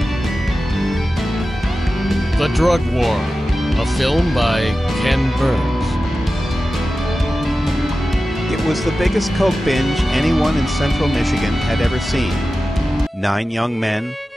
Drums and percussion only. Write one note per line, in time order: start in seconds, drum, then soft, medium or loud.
0.01 kick loud
0.01 open hi-hat soft
0.23 snare loud
0.23 open hi-hat medium
0.47 kick loud
0.47 open hi-hat medium
0.69 kick loud
0.69 open hi-hat medium
0.93 open hi-hat medium
1.16 snare loud
1.16 open hi-hat medium
1.40 open hi-hat medium
1.63 kick medium
1.63 open hi-hat medium
1.86 kick loud
1.86 open hi-hat soft
2.10 snare loud
2.10 open hi-hat medium
2.33 kick loud
2.33 open hi-hat medium
2.57 kick loud
2.57 open hi-hat medium
2.79 open hi-hat medium
3.02 snare loud
3.02 open hi-hat medium
3.26 open hi-hat soft
3.49 kick medium
3.49 open hi-hat medium
3.72 kick loud
3.72 open hi-hat medium
3.95 snare loud
3.95 open hi-hat medium
4.19 kick loud
4.19 open hi-hat medium
4.42 kick loud
4.42 open hi-hat medium
4.65 open hi-hat soft
4.88 snare medium
4.88 open hi-hat medium
5.11 kick loud
5.11 open hi-hat medium
5.36 snare medium
5.58 high tom medium
5.69 high tom medium
5.81 mid tom medium
6.03 floor tom medium
6.15 floor tom medium
6.27 kick loud
6.27 crash loud
6.51 ride medium
6.73 snare medium
6.73 ride medium
6.97 ride medium
7.20 kick medium
7.20 ride medium
7.43 ride medium
7.66 snare loud
7.66 ride medium
7.89 ride medium
8.12 kick loud
8.12 ride medium
8.35 ride medium
8.58 snare loud
8.58 ride medium
8.82 ride medium
9.05 kick loud
9.05 ride medium
9.28 ride medium
9.51 snare loud
9.51 ride loud
9.75 ride medium
9.98 kick loud
9.98 crash medium
10.22 ride medium
10.44 snare loud
10.44 ride medium
10.68 ride medium
10.90 kick medium
10.90 ride medium
11.14 ride medium
11.36 snare loud
11.36 ride medium
11.61 ride medium
11.84 kick loud
11.84 ride loud
12.08 ride medium
12.30 snare medium
12.30 ride medium
12.53 ride medium
12.76 kick loud
12.76 ride medium
12.99 kick medium
12.99 ride medium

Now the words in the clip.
The Drug War, a film by Ken Burns. It was the biggest coke binge anyone in central Michigan had ever seen. Nine young men,